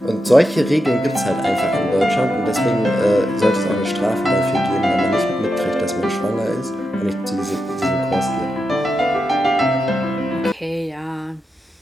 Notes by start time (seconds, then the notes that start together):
Already playing: G3 C4 E4
0.26 G3 C4 E4
0.56 G3 C4 E4
0.86 C3 E5
1.00 C4
1.15 G3 G5
1.31 E4
1.44 C4 F5
1.58 E4 E5
1.73 D3 D5
1.88 B3
2.01 G3 F5
2.16 D4
2.29 B3
2.43 D4
2.56 C3 E5
2.71 C4
2.85 G3 C5
3.00 E4
3.14 C4
3.28 E4
3.42 G3 B4
3.56 D4
3.70 G3
3.85 F4
3.98 D4
4.12 F4
4.25 C3 E5
4.41 C4
4.55 G3 G5
4.70 E4
4.83 C4 F5
4.99 E4 E5
5.13 F3 D5
5.29 C4
5.44 A3 C5
5.52 D5
5.59 F4 C5
5.68 D5
5.73 C4 C5
5.89 F4
6.03 G3 G4
6.20 C4
6.34 E4
6.50 C4
6.64 E4
6.79 C4
6.93 G3
7.08 D4
7.24 B3
7.38 G4
7.54 D4
7.69 G4
7.82 C3 E5
7.99 C4
8.12 G3 G5
8.27 E4
8.42 C4
8.56 E4
8.70 D3 D5
8.85 D4 E5
8.99 B3 F5
9.15 G4
9.30 D4 G5
9.45 G4 F5
9.59 C3 E5
9.74 C4
9.88 G3 C5
10.03 E4
10.18 C4
10.31 E4
10.44 G3 B4